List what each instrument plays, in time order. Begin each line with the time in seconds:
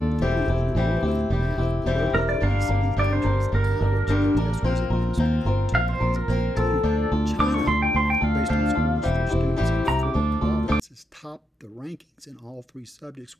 Already playing: fingered electric bass D#2, steel-string acoustic guitar D4 F4 A4, pedal steel guitar A4
0.20 fingered electric bass E1, steel-string acoustic guitar E3 G3 C4 E4 G4
0.48 fingered electric bass E1, steel-string acoustic guitar E4 G4
0.52 steel-string acoustic guitar C4
0.75 fingered electric bass A1, steel-string acoustic guitar E3 G3 C4 E4 G4
1.02 fingered electric bass D2, steel-string acoustic guitar C4 E4 G4
1.30 fingered electric bass E1, steel-string acoustic guitar G3 C4 E4 G4
1.58 fingered electric bass E1, steel-string acoustic guitar C4 E4 G4
1.85 fingered electric bass E1, steel-string acoustic guitar E3 G3 C4 E4 G4
2.12 fingered electric bass E1, steel-string acoustic guitar C4 E4 G4, pedal steel guitar A#4
2.29 pedal steel guitar D5
2.40 fingered electric bass G1, steel-string acoustic guitar G2 D3 G3 A#3 D4 A#4, pedal steel guitar F5
2.68 fingered electric bass G1, steel-string acoustic guitar G3 A#3 D4 A#4
2.97 fingered electric bass G1, steel-string acoustic guitar G2 D3 G3 A#3 D4 A#4, pedal steel guitar D5
3.13 pedal steel guitar C5
3.24 fingered electric bass G1, steel-string acoustic guitar G3 A#3 D4 A#4
3.52 fingered electric bass G1, steel-string acoustic guitar G3 A#3 D4 A#4, pedal steel guitar A#4
3.81 fingered electric bass G1, steel-string acoustic guitar G3 A#3 D4 A#4
4.07 fingered electric bass G1, steel-string acoustic guitar G2 D3 G3 A#3 D4 A#4
4.35 fingered electric bass A1, steel-string acoustic guitar D4 A#4
4.39 steel-string acoustic guitar G3 A#3
4.63 fingered electric bass A#1, steel-string acoustic guitar A#3 C4 F4 A#4
4.90 fingered electric bass A#1, steel-string acoustic guitar C4 F4 A#4
5.17 fingered electric bass D#2, steel-string acoustic guitar A#3 C4 F4 A#4
5.45 fingered electric bass G1, steel-string acoustic guitar C4 F4 A#4
5.72 fingered electric bass A#1, steel-string acoustic guitar A#3 C4 F4 A#4, pedal steel guitar F5
5.89 pedal steel guitar C5
6.00 fingered electric bass A#1, steel-string acoustic guitar C4 F4 A#4
6.16 pedal steel guitar A#4
6.28 fingered electric bass A#1, steel-string acoustic guitar A#3 C4 F4 A#4
6.55 fingered electric bass A#1, steel-string acoustic guitar C4 F4 A#4, pedal steel guitar A4
6.83 fingered electric bass D2, steel-string acoustic guitar D3 F3 D4 F4 A4
7.12 fingered electric bass D2, steel-string acoustic guitar D4 F4 A4
7.39 fingered electric bass D2, steel-string acoustic guitar D3 F3 D4 F4 A4, pedal steel guitar D6
7.54 pedal steel guitar C#6
7.66 fingered electric bass D2, steel-string acoustic guitar D4 F4 A4, pedal steel guitar C6
7.82 pedal steel guitar G5
7.94 fingered electric bass D2, steel-string acoustic guitar F3 D4 F4 A4, pedal steel guitar C6
8.10 pedal steel guitar G5
8.21 fingered electric bass D2, steel-string acoustic guitar D4 F4 A4, pedal steel guitar F5
8.48 fingered electric bass D2, steel-string acoustic guitar D3 F3 D4 F4 A4, pedal steel guitar F5
8.75 fingered electric bass D#2, steel-string acoustic guitar D4 F4 A4
9.02 fingered electric bass E1, steel-string acoustic guitar E3 G3 C4 E4 G4
9.30 fingered electric bass E1, steel-string acoustic guitar C4 E4 G4
9.57 fingered electric bass A1, steel-string acoustic guitar E3 G3 C4 E4 G4
9.85 fingered electric bass C2, steel-string acoustic guitar C4 E4 G4, pedal steel guitar A#5
10.03 pedal steel guitar D6
10.14 fingered electric bass D2, steel-string acoustic guitar F3 D4 F4 A4
10.41 fingered electric bass D2, steel-string acoustic guitar D4 F4 A4
10.68 fingered electric bass D2, steel-string acoustic guitar D3 F3 D4 F4 A4
10.72 pedal steel guitar D6